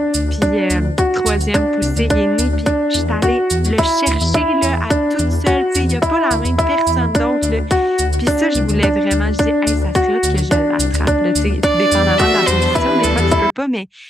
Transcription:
0.00 0.16 D4 medium
0.14 0.34 D2 medium
0.14 shaker medium
0.42 0.73 D4 medium
0.42 kick loud
0.42 shaker soft
0.70 0.90 D2 medium
0.70 shaker medium
0.98 1.29 F#4 medium
0.98 kick medium
0.98 shaker soft
1.26 1.46 D2 medium
1.26 shaker medium
1.41 shaker soft
1.54 1.85 D4 medium
1.54 kick medium
1.54 shaker soft
1.82 1.92 C2 medium
1.82 shaker medium
1.96 2.16 D2 medium
1.96 shaker soft
2.10 2.41 D4 medium
2.10 kick loud
2.10 shaker soft
2.39 2.58 D2 medium
2.39 shaker medium
2.66 2.97 D4 medium
2.66 kick medium
2.66 shaker soft
2.94 3.14 E2 medium
2.94 shaker medium
3.22 3.54 F#4 medium
3.22 kick medium
3.22 shaker soft
3.50 3.70 E2 medium
3.50 shaker medium
3.65 shaker soft
3.78 4.09 E4 medium
3.78 kick medium
3.78 shaker soft
4.07 4.16 D2 medium
4.07 shaker medium
4.20 4.40 E2 medium
4.20 shaker soft
4.34 4.65 E4 medium
4.34 kick medium
4.34 shaker soft
4.63 4.82 E2 medium
4.63 shaker soft
4.90 5.21 D4 medium
4.90 kick medium
4.90 shaker soft
5.19 5.38 E2 medium
5.19 shaker soft
5.46 5.77 F#4 medium
5.46 kick medium
5.46 shaker soft
5.75 5.95 E2 medium
5.75 shaker medium
5.89 shaker soft
6.02 6.33 E4 medium
6.02 kick medium
6.02 shaker soft
6.31 6.41 D2 medium
6.31 shaker medium
6.45 6.64 E2 medium
6.45 shaker soft
6.58 6.89 E4 medium
6.58 kick medium
6.58 shaker soft
6.87 7.06 E2 medium
6.87 shaker soft
7.15 7.46 D4 medium
7.15 kick medium
7.15 shaker soft
7.43 7.62 D2 medium
7.43 shaker medium
7.71 8.02 F#4 medium
7.71 kick medium
7.71 shaker soft
7.99 8.19 D2 medium
7.99 shaker soft
8.13 shaker soft
8.27 8.58 D4 medium
8.27 kick medium
8.27 shaker soft
8.55 8.65 C2 medium
8.55 shaker medium
8.69 8.89 D2 medium
8.69 shaker soft
8.83 9.14 D4 medium
8.83 kick medium
8.83 shaker soft
9.11 9.31 D2 medium
9.11 shaker soft
9.39 9.70 D4 medium
9.39 kick medium
9.39 shaker soft
9.67 9.87 D2 medium
9.67 shaker medium
9.95 10.26 F#4 medium
9.95 kick medium
9.95 shaker soft
10.23 10.43 D2 medium
10.23 shaker medium
10.38 shaker soft
10.51 10.82 D4 medium
10.51 kick medium
10.51 shaker soft
10.79 10.89 C2 medium
10.79 shaker medium
10.93 11.13 D2 medium
10.93 shaker soft
11.07 11.38 D4 medium
11.07 kick medium
11.07 shaker soft
11.35 11.55 D2 medium
11.35 shaker medium
11.63 13.50 E3 medium
11.63 13.50 G3 medium
11.63 13.50 B3 medium
11.63 13.50 D4 medium
11.63 11.94 D4 medium
11.63 12.19 D5 loud
11.63 kick medium
11.63 shaker soft
11.92 12.11 E2 medium
11.92 shaker medium
12.18 12.50 F#4 medium
12.18 12.48 E5 loud
12.18 kick medium
12.18 shaker soft
12.47 12.67 E2 medium
12.47 12.75 C5 medium
12.47 shaker medium
12.62 shaker soft
12.74 13.06 E4 medium
12.74 13.04 B4 medium
12.74 kick medium
12.74 shaker soft
13.03 13.14 D2 medium
13.03 13.50 A4 medium
13.03 shaker medium
13.18 13.38 E2 medium
13.18 shaker soft
13.31 13.50 E4 medium
13.31 kick medium
13.31 shaker soft

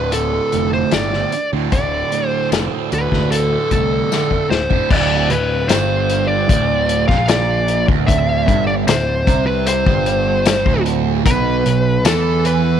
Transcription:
0.00 0.38 D1 medium
0.00 0.52 D2 medium
0.00 0.34 A2 medium
0.00 0.32 D3 medium
0.00 0.13 B4 medium
0.12 0.69 A4 medium
0.12 closed hi-hat medium
0.32 0.52 A2 medium
0.32 0.55 D3 medium
0.52 0.83 F1 medium
0.52 0.92 D2 medium
0.52 0.93 A2 medium
0.52 0.95 D3 medium
0.52 closed hi-hat medium
0.73 0.91 C5 medium
0.91 1.23 G1 loud
0.91 1.33 D2 medium
0.91 1.15 A2 medium
0.91 1.13 D3 medium
0.91 1.48 D5 loud
0.91 snare loud
0.91 closed hi-hat medium
0.91 tambourine medium
1.13 1.32 A2 medium
1.13 1.34 D3 medium
1.13 snare soft
1.32 muted distorted electric guitar stroke soft
1.32 closed hi-hat medium
1.52 1.68 D2 medium
1.52 1.72 A2 medium
1.52 1.73 D3 medium
1.71 2.02 D1 loud
1.71 2.10 D2 medium
1.71 2.11 A2 loud
1.71 2.13 D3 loud
1.71 2.28 D5 medium
1.71 kick loud
1.71 closed hi-hat medium
2.11 2.50 D2 medium
2.11 2.51 A2 medium
2.11 2.52 D3 medium
2.11 closed hi-hat medium
2.28 2.48 C5 medium
2.51 2.67 F1 medium
2.51 2.89 D2 medium
2.51 2.72 A2 medium
2.51 2.69 D3 loud
2.51 snare medium
2.51 closed hi-hat medium
2.51 tambourine medium
2.70 2.91 A2 medium
2.70 2.92 D3 medium
2.90 3.50 D2 medium
2.90 3.07 D2 medium
2.90 3.12 A2 medium
2.90 3.09 D3 medium
2.90 3.30 B4 medium
2.90 closed hi-hat medium
3.10 3.56 D2 loud
3.10 3.52 A2 medium
3.10 3.49 D3 medium
3.10 kick medium
3.10 snare soft
3.31 3.71 A4 medium
3.31 closed hi-hat medium
3.50 3.70 A2 medium
3.50 3.72 D3 medium
3.70 4.01 C2 medium
3.70 4.08 D2 medium
3.70 4.10 A2 medium
3.70 4.11 D3 medium
3.70 4.50 A4 medium
3.70 kick medium
3.70 closed hi-hat medium
4.10 4.48 D2 medium
4.10 4.31 A2 medium
4.10 4.28 D3 medium
4.10 snare medium
4.10 tambourine loud
4.29 4.48 A2 medium
4.29 4.49 D3 medium
4.29 kick medium
4.49 4.66 D1 medium
4.49 4.87 C5 medium
4.49 muted distorted electric guitar stroke soft
4.49 snare medium
4.69 4.89 A2 medium
4.69 4.87 D3 medium
4.69 kick medium
4.90 5.27 D1 medium
4.90 5.29 D2 loud
4.90 5.32 D5 medium
4.90 kick loud
4.90 crash loud
5.30 5.67 D1 medium
5.30 5.62 D2 medium
5.30 5.68 B4 medium
5.30 closed hi-hat medium
5.69 6.45 G1 medium
5.69 6.48 G2 loud
5.69 6.25 C5 medium
5.69 snare loud
5.69 closed hi-hat medium
5.69 tambourine loud
6.10 closed hi-hat medium
6.28 7.04 D5 loud
6.49 7.05 D1 loud
6.49 7.08 D2 loud
6.49 kick loud
6.49 closed hi-hat medium
6.89 closed hi-hat medium
7.08 7.84 A#1 medium
7.08 7.87 A#2 medium
7.08 7.28 F5 loud
7.08 kick medium
7.08 snare soft
7.28 7.84 D5 loud
7.28 snare loud
7.28 closed hi-hat medium
7.28 tambourine loud
7.68 closed hi-hat medium
7.88 8.44 D1 loud
7.88 8.47 D2 loud
7.88 kick loud
8.07 8.63 E5 medium
8.07 kick loud
8.07 closed hi-hat medium
8.48 8.85 G1 medium
8.48 8.86 G2 loud
8.48 kick loud
8.48 closed hi-hat medium
8.67 8.72 D5 medium
8.87 9.24 D1 medium
8.87 9.19 D2 medium
8.87 9.43 C5 medium
8.87 snare loud
8.87 closed hi-hat medium
8.87 tambourine loud
9.26 9.83 C2 medium
9.26 9.85 C3 loud
9.26 kick loud
9.26 closed hi-hat medium
9.46 9.65 B4 medium
9.67 10.82 C5 medium
9.67 closed hi-hat loud
9.86 10.62 G1 medium
9.86 10.65 G2 loud
9.86 kick loud
10.06 closed hi-hat medium
10.46 snare loud
10.46 closed hi-hat loud
10.46 tambourine loud
10.66 11.22 D1 loud
10.66 11.24 D2 loud
10.66 kick loud
10.86 closed hi-hat medium
11.25 11.63 B1 medium
11.25 11.64 B2 loud
11.25 12.05 B4 medium
11.25 kick loud
11.25 closed hi-hat loud
11.65 12.03 B1 medium
11.65 11.97 B2 medium
11.65 closed hi-hat medium
12.05 12.79 E2 medium
12.05 12.79 E3 loud
12.05 12.42 A4 medium
12.05 snare loud
12.05 closed hi-hat loud
12.05 tambourine loud
12.45 12.79 B4 medium
12.45 closed hi-hat medium

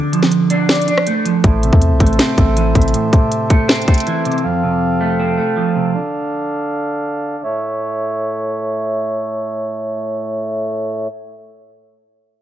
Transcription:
0.00 0.88 D3 medium
0.12 1.06 F3 medium
0.12 closed hi-hat medium
0.23 snare medium
0.32 closed hi-hat medium
0.50 0.87 D4 loud
0.50 closed hi-hat medium
0.69 1.44 D5 medium
0.69 snare loud
0.69 closed hi-hat medium
0.75 closed hi-hat medium
0.81 closed hi-hat medium
0.88 1.44 D4 medium
0.88 closed hi-hat medium
0.98 cross-stick loud
1.07 1.44 A3 medium
1.07 closed hi-hat medium
1.25 1.44 F3 medium
1.25 closed hi-hat medium
1.44 1.72 A1 loud
1.44 2.38 A2 medium
1.44 4.41 A3 medium
1.44 7.40 A4 medium
1.44 4.41 C5 medium
1.44 4.41 E5 medium
1.44 kick loud
1.44 closed hi-hat medium
1.63 2.57 C3 medium
1.63 closed hi-hat medium
1.73 1.93 E2 loud
1.73 kick loud
1.82 closed hi-hat medium
1.91 2.00 C2 loud
2.00 2.18 A1 loud
2.00 2.36 A3 medium
2.00 kick medium
2.00 closed hi-hat medium
2.07 closed hi-hat medium
2.13 closed hi-hat soft
2.19 3.13 C4 medium
2.19 snare loud
2.19 closed hi-hat medium
2.38 2.74 A1 loud
2.38 3.31 A3 medium
2.38 kick medium
2.38 closed hi-hat medium
2.56 3.11 E3 medium
2.56 closed hi-hat medium
2.75 2.93 A1 loud
2.75 2.94 C3 medium
2.75 kick medium
2.75 closed hi-hat medium
2.82 closed hi-hat medium
2.88 closed hi-hat soft
2.94 3.88 A2 medium
2.94 closed hi-hat medium
3.12 4.06 C3 medium
3.12 kick loud
3.12 closed hi-hat medium
3.32 closed hi-hat medium
3.50 3.86 A3 medium
3.50 kick medium
3.50 closed hi-hat medium
3.68 4.44 C4 medium
3.68 snare loud
3.68 closed hi-hat soft
3.75 closed hi-hat soft
3.82 closed hi-hat medium
3.87 4.44 A3 medium
3.87 kick medium
3.87 closed hi-hat medium
3.94 closed hi-hat medium
3.98 closed hi-hat medium
4.00 closed hi-hat medium
4.07 4.44 E3 loud
4.07 closed hi-hat medium
4.25 4.44 C3 medium
4.25 closed hi-hat medium
4.32 closed hi-hat medium
4.38 closed hi-hat soft
4.44 5.38 F2 medium
4.44 5.92 F3 medium
4.44 5.93 C4 medium
4.44 7.41 F5 medium
4.63 5.57 C3 medium
5.01 5.36 A3 medium
5.19 5.94 C4 medium
5.37 5.94 A3 medium
5.57 5.94 F3 medium
5.75 5.94 C3 medium
5.94 7.42 D3 medium
5.94 7.42 D4 medium
7.44 11.07 A2 medium
7.44 11.07 A3 medium
7.44 11.07 C#5 medium
7.44 11.07 E5 medium

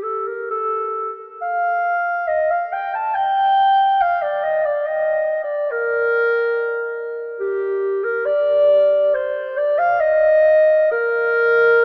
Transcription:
0.03 0.29 A4 medium
0.27 0.50 A#4 medium
0.51 1.13 A4 medium
1.42 2.29 F5 medium
2.28 2.52 D#5 loud
2.51 2.74 F5 medium
2.73 2.94 G5 medium
2.95 3.16 A5 medium
3.14 4.03 G5 loud
4.01 4.23 F5 medium
4.22 4.45 D5 medium
4.44 4.67 D#5 medium
4.66 4.88 D5 medium
4.86 5.42 D#5 medium
5.44 5.72 D5 medium
5.71 7.16 A#4 loud
7.40 8.05 G4 loud
8.03 8.27 A#4 loud
8.25 9.16 D5 loud
9.14 9.59 C5 medium
9.57 9.80 D5 loud
9.78 10.02 F5 loud
10.00 10.91 D#5 loud
10.91 11.84 A#4 loud

